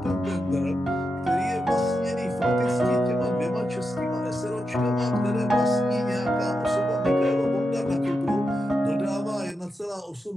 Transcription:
0, 0, Header, 1, 2, 480
1, 0, Start_track
1, 0, Key_signature, 6, "major"
1, 0, Tempo, 818554
1, 27, Time_signature, 3, 2, 24, 8
1, 986, Tempo, 765306
1, 4346, Tempo, 810811
1, 4826, Tempo, 851064
1, 5759, End_track
2, 0, Start_track
2, 0, Title_t, "Felt piano"
2, 0, Program_c, 0, 0
2, 0, Control_c, 0, 64, 127
2, 31, Note_on_c, 0, 42, 48
2, 35, Control_c, 0, 64, 0
2, 127, Control_c, 0, 64, 127
2, 280, Note_on_c, 0, 49, 39
2, 506, Note_on_c, 0, 77, 64
2, 511, Note_on_c, 0, 54, 39
2, 730, Note_off_c, 0, 77, 0
2, 741, Note_on_c, 0, 78, 70
2, 978, Note_on_c, 0, 80, 75
2, 983, Note_on_c, 0, 58, 49
2, 985, Note_on_c, 0, 73, 54
2, 988, Note_off_c, 0, 78, 0
2, 1209, Note_off_c, 0, 49, 0
2, 1444, Note_off_c, 0, 54, 0
2, 1446, Note_off_c, 0, 73, 0
2, 1448, Note_off_c, 0, 42, 0
2, 1448, Note_on_c, 0, 77, 81
2, 1455, Note_off_c, 0, 58, 0
2, 1461, Note_on_c, 0, 71, 61
2, 1466, Note_on_c, 0, 47, 54
2, 1479, Control_c, 0, 64, 0
2, 1482, Note_off_c, 0, 80, 0
2, 1578, Control_c, 0, 64, 127
2, 1680, Note_off_c, 0, 77, 0
2, 1686, Note_on_c, 0, 75, 71
2, 1689, Note_off_c, 0, 71, 0
2, 1697, Note_on_c, 0, 66, 50
2, 1698, Note_on_c, 0, 71, 45
2, 1706, Note_on_c, 0, 54, 42
2, 1948, Note_on_c, 0, 59, 49
2, 2420, Note_on_c, 0, 63, 53
2, 2625, Note_off_c, 0, 75, 0
2, 2630, Note_off_c, 0, 66, 0
2, 2631, Note_off_c, 0, 71, 0
2, 2635, Note_off_c, 0, 54, 0
2, 2876, Note_off_c, 0, 47, 0
2, 2880, Note_off_c, 0, 59, 0
2, 2889, Note_off_c, 0, 63, 0
2, 2905, Note_on_c, 0, 47, 65
2, 2913, Control_c, 0, 64, 0
2, 3038, Control_c, 0, 64, 127
2, 3150, Note_on_c, 0, 56, 48
2, 3382, Note_on_c, 0, 80, 85
2, 3389, Note_on_c, 0, 59, 49
2, 3392, Note_on_c, 0, 75, 60
2, 3859, Note_on_c, 0, 77, 73
2, 3862, Note_on_c, 0, 63, 46
2, 3872, Note_off_c, 0, 80, 0
2, 4076, Note_off_c, 0, 56, 0
2, 4078, Note_off_c, 0, 75, 0
2, 4083, Note_off_c, 0, 77, 0
2, 4101, Note_on_c, 0, 75, 72
2, 4321, Note_off_c, 0, 47, 0
2, 4323, Note_off_c, 0, 59, 0
2, 4329, Note_off_c, 0, 75, 0
2, 4333, Note_off_c, 0, 63, 0
2, 4348, Note_on_c, 0, 49, 53
2, 4352, Note_on_c, 0, 70, 46
2, 4353, Control_c, 0, 64, 0
2, 4354, Note_on_c, 0, 66, 50
2, 4356, Note_on_c, 0, 73, 70
2, 4443, Control_c, 0, 64, 127
2, 4587, Note_on_c, 0, 58, 44
2, 4813, Note_off_c, 0, 49, 0
2, 4821, Note_off_c, 0, 58, 0
2, 4828, Note_on_c, 0, 49, 48
2, 4834, Control_c, 0, 64, 0
2, 4921, Control_c, 0, 64, 127
2, 5066, Note_on_c, 0, 80, 50
2, 5067, Note_on_c, 0, 56, 38
2, 5177, Note_off_c, 0, 80, 0
2, 5180, Note_on_c, 0, 77, 46
2, 5287, Note_off_c, 0, 70, 0
2, 5288, Note_off_c, 0, 66, 0
2, 5289, Note_off_c, 0, 73, 0
2, 5296, Note_off_c, 0, 77, 0
2, 5304, Note_on_c, 0, 75, 53
2, 5308, Note_on_c, 0, 61, 41
2, 5759, Note_off_c, 0, 49, 0
2, 5759, Note_off_c, 0, 56, 0
2, 5759, Note_off_c, 0, 61, 0
2, 5759, Note_off_c, 0, 75, 0
2, 5759, End_track
0, 0, End_of_file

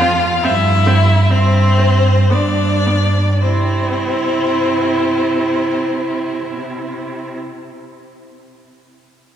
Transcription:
0, 0, Header, 1, 5, 480
1, 0, Start_track
1, 0, Key_signature, 0, "major"
1, 0, Tempo, 869565
1, 244, Time_signature, 3, 2, 24, 8
1, 725, Tempo, 995025
1, 1205, Tempo, 1109057
1, 1685, Tempo, 1047120
1, 4404, End_track
2, 0, Start_track
2, 0, Title_t, "Violin"
2, 0, Program_c, 0, 40
2, 0, Note_on_c, 0, 77, 127
2, 248, Note_on_c, 0, 76, 127
2, 256, Note_off_c, 0, 77, 0
2, 727, Note_off_c, 0, 76, 0
2, 729, Note_on_c, 0, 72, 127
2, 1208, Note_on_c, 0, 74, 127
2, 1215, Note_off_c, 0, 72, 0
2, 1678, Note_off_c, 0, 74, 0
2, 1680, Note_on_c, 0, 72, 113
2, 3479, Note_off_c, 0, 72, 0
2, 4404, End_track
3, 0, Start_track
3, 0, Title_t, "Violin"
3, 0, Program_c, 1, 40
3, 0, Note_on_c, 1, 65, 123
3, 232, Note_off_c, 1, 65, 0
3, 235, Note_on_c, 1, 64, 127
3, 721, Note_on_c, 1, 60, 120
3, 729, Note_off_c, 1, 64, 0
3, 1200, Note_on_c, 1, 62, 100
3, 1207, Note_off_c, 1, 60, 0
3, 1681, Note_off_c, 1, 62, 0
3, 1684, Note_on_c, 1, 60, 106
3, 3481, Note_off_c, 1, 60, 0
3, 4404, End_track
4, 0, Start_track
4, 0, Title_t, "Viola"
4, 0, Program_c, 2, 41
4, 3, Note_on_c, 2, 60, 97
4, 47, Note_off_c, 2, 60, 0
4, 241, Note_on_c, 2, 60, 100
4, 285, Note_off_c, 2, 60, 0
4, 477, Note_on_c, 2, 60, 104
4, 521, Note_off_c, 2, 60, 0
4, 718, Note_on_c, 2, 60, 83
4, 757, Note_off_c, 2, 60, 0
4, 952, Note_on_c, 2, 60, 80
4, 990, Note_off_c, 2, 60, 0
4, 1201, Note_on_c, 2, 59, 88
4, 1236, Note_off_c, 2, 59, 0
4, 1444, Note_on_c, 2, 59, 75
4, 1479, Note_off_c, 2, 59, 0
4, 1684, Note_on_c, 2, 64, 94
4, 3481, Note_off_c, 2, 64, 0
4, 4404, End_track
5, 0, Start_track
5, 0, Title_t, "Cello"
5, 0, Program_c, 3, 42
5, 0, Note_on_c, 3, 41, 115
5, 186, Note_off_c, 3, 41, 0
5, 242, Note_on_c, 3, 43, 127
5, 665, Note_off_c, 3, 43, 0
5, 725, Note_on_c, 3, 43, 116
5, 1145, Note_off_c, 3, 43, 0
5, 1203, Note_on_c, 3, 43, 104
5, 1630, Note_off_c, 3, 43, 0
5, 1685, Note_on_c, 3, 48, 100
5, 3481, Note_off_c, 3, 48, 0
5, 4404, End_track
0, 0, End_of_file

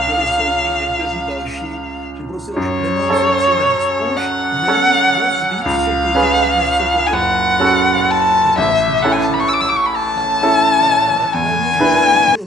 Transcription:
0, 0, Header, 1, 3, 480
1, 0, Start_track
1, 0, Key_signature, 3, "minor"
1, 0, Tempo, 1090909
1, 654, Tempo, 1060071
1, 1136, Time_signature, 6, 3, 24, 8
1, 2094, Tempo, 972447
1, 4014, Tempo, 921659
1, 5992, End_track
2, 0, Start_track
2, 0, Title_t, "Violin"
2, 0, Program_c, 0, 40
2, 0, Note_on_c, 0, 77, 66
2, 902, Note_off_c, 0, 77, 0
2, 1141, Note_on_c, 0, 73, 75
2, 1867, Note_on_c, 0, 78, 78
2, 1873, Note_off_c, 0, 73, 0
2, 2575, Note_off_c, 0, 78, 0
2, 2578, Note_on_c, 0, 77, 77
2, 3278, Note_on_c, 0, 80, 48
2, 3286, Note_off_c, 0, 77, 0
2, 3307, Note_on_c, 0, 78, 76
2, 3314, Note_off_c, 0, 80, 0
2, 3791, Note_on_c, 0, 81, 72
2, 3798, Note_off_c, 0, 78, 0
2, 4022, Note_off_c, 0, 81, 0
2, 4028, Note_on_c, 0, 76, 69
2, 4255, Note_on_c, 0, 78, 66
2, 4263, Note_off_c, 0, 76, 0
2, 4307, Note_on_c, 0, 80, 53
2, 4315, Note_off_c, 0, 78, 0
2, 4368, Note_on_c, 0, 81, 46
2, 4376, Note_off_c, 0, 80, 0
2, 4420, Note_on_c, 0, 83, 51
2, 4427, Note_off_c, 0, 81, 0
2, 4452, Note_on_c, 0, 85, 52
2, 4460, Note_off_c, 0, 83, 0
2, 4497, Note_on_c, 0, 88, 51
2, 4505, Note_off_c, 0, 85, 0
2, 4524, Note_on_c, 0, 86, 56
2, 4532, Note_off_c, 0, 88, 0
2, 4561, Note_on_c, 0, 88, 62
2, 4569, Note_off_c, 0, 86, 0
2, 4603, Note_on_c, 0, 86, 51
2, 4610, Note_off_c, 0, 88, 0
2, 4643, Note_on_c, 0, 85, 52
2, 4651, Note_off_c, 0, 86, 0
2, 4691, Note_on_c, 0, 83, 48
2, 4699, Note_off_c, 0, 85, 0
2, 4739, Note_on_c, 0, 81, 82
2, 4747, Note_off_c, 0, 83, 0
2, 5457, Note_on_c, 0, 80, 81
2, 5465, Note_off_c, 0, 81, 0
2, 5992, Note_off_c, 0, 80, 0
2, 5992, End_track
3, 0, Start_track
3, 0, Title_t, "Grand piano"
3, 0, Program_c, 1, 0
3, 0, Control_c, 1, 64, 127
3, 0, Note_on_c, 1, 37, 36
3, 0, Note_on_c, 1, 61, 26
3, 0, Note_on_c, 1, 68, 26
3, 0, Note_on_c, 1, 73, 27
3, 1109, Note_off_c, 1, 37, 0
3, 1111, Note_off_c, 1, 61, 0
3, 1115, Note_off_c, 1, 68, 0
3, 1118, Note_off_c, 1, 73, 0
3, 1142, Note_on_c, 1, 42, 45
3, 1145, Control_c, 1, 64, 0
3, 1229, Control_c, 1, 64, 127
3, 1366, Note_off_c, 1, 42, 0
3, 1380, Note_on_c, 1, 61, 35
3, 1383, Note_on_c, 1, 69, 40
3, 1387, Note_on_c, 1, 73, 42
3, 2083, Note_off_c, 1, 61, 0
3, 2085, Note_off_c, 1, 69, 0
3, 2087, Note_off_c, 1, 73, 0
3, 2098, Note_on_c, 1, 61, 37
3, 2100, Note_on_c, 1, 69, 34
3, 2103, Note_on_c, 1, 73, 39
3, 2556, Note_off_c, 1, 61, 0
3, 2557, Note_off_c, 1, 69, 0
3, 2558, Note_off_c, 1, 73, 0
3, 2582, Note_on_c, 1, 37, 44
3, 2583, Control_c, 1, 64, 0
3, 2657, Control_c, 1, 64, 127
3, 2814, Note_off_c, 1, 37, 0
3, 2825, Note_on_c, 1, 61, 38
3, 2831, Note_on_c, 1, 71, 41
3, 2832, Note_on_c, 1, 68, 36
3, 3282, Note_off_c, 1, 61, 0
3, 3286, Note_off_c, 1, 68, 0
3, 3286, Note_off_c, 1, 71, 0
3, 3306, Control_c, 1, 64, 0
3, 3307, Note_on_c, 1, 30, 44
3, 3384, Control_c, 1, 64, 127
3, 3535, Note_off_c, 1, 30, 0
3, 3540, Note_on_c, 1, 66, 37
3, 3541, Note_on_c, 1, 61, 38
3, 3546, Note_on_c, 1, 69, 39
3, 3996, Note_off_c, 1, 61, 0
3, 3996, Note_off_c, 1, 66, 0
3, 3999, Note_off_c, 1, 69, 0
3, 4023, Control_c, 1, 64, 0
3, 4025, Note_on_c, 1, 33, 43
3, 4122, Control_c, 1, 64, 127
3, 4260, Note_off_c, 1, 33, 0
3, 4267, Note_on_c, 1, 69, 39
3, 4269, Note_on_c, 1, 61, 39
3, 4271, Note_on_c, 1, 64, 38
3, 4966, Note_off_c, 1, 69, 0
3, 4967, Note_off_c, 1, 61, 0
3, 4968, Note_off_c, 1, 64, 0
3, 4987, Note_on_c, 1, 61, 35
3, 4988, Note_on_c, 1, 64, 37
3, 4991, Note_on_c, 1, 69, 38
3, 5442, Note_off_c, 1, 61, 0
3, 5443, Note_off_c, 1, 64, 0
3, 5444, Note_off_c, 1, 69, 0
3, 5465, Note_on_c, 1, 40, 40
3, 5469, Control_c, 1, 64, 0
3, 5563, Control_c, 1, 64, 127
3, 5693, Note_off_c, 1, 40, 0
3, 5700, Note_on_c, 1, 62, 36
3, 5703, Note_on_c, 1, 64, 34
3, 5706, Note_on_c, 1, 71, 45
3, 5992, Note_off_c, 1, 62, 0
3, 5992, Note_off_c, 1, 64, 0
3, 5992, Note_off_c, 1, 71, 0
3, 5992, End_track
0, 0, End_of_file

